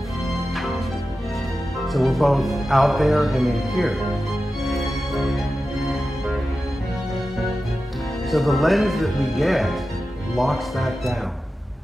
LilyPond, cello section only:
\new Staff \with { instrumentName = "Cello section" } { \clef bass \time 4/4 \key f \minor \tempo 4 = 107 f,4 f,4 f,4 f,4 | aes,4 aes,4 aes,4 aes,4 | des4 des4 des4 des4 | bes,8 bes,8 bes,8 bes,8 c8 c8 c8 c8 |
f,8 f,8 f,8 f,8 g,8 g,8 g,8 g,8 | }